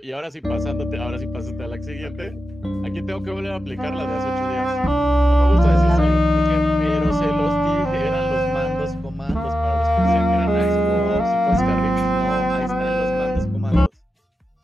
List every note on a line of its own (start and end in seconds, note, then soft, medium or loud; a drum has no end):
0.43 4.85 C2 soft
0.43 2.61 G2 soft
0.43 4.86 A#3 soft
0.43 4.86 D#4 soft
0.43 4.86 D5 soft
2.62 4.84 G2 soft
2.62 4.85 G3 soft
2.62 4.85 D4 soft
2.62 4.85 C5 soft
3.78 4.89 C4 medium
4.84 7.03 C2 medium
4.84 5.60 D4 medium
5.53 9.28 F3 soft
5.53 9.29 A#3 soft
5.59 6.00 F4 medium
5.59 9.31 D5 soft
5.63 9.32 D#3 soft
5.98 7.12 D#4 medium
7.05 9.25 G1 medium
7.11 7.86 D4 medium
7.85 9.14 C4 medium
9.29 11.10 D#2 medium
9.34 10.48 A#3 medium
9.97 11.47 F#3 soft
9.97 11.49 A#3 soft
10.05 11.53 C#4 soft
10.05 11.55 F4 medium
10.47 11.21 G#3 medium
11.14 muted upright bass stroke soft
11.19 11.60 A#3 medium
11.48 13.71 F#3 soft
11.48 13.73 A#3 soft
11.52 13.32 G#1 medium
11.52 13.75 C4 soft
11.58 12.66 C4 medium
11.58 13.77 F4 soft
12.68 13.54 C4 medium
13.35 13.70 G#2 medium
13.72 13.86 C#2 medium
13.72 13.86 F3 soft
13.72 13.86 G#3 soft
13.72 13.86 C#4 medium
13.72 13.86 D#4 medium
13.72 13.86 C5 soft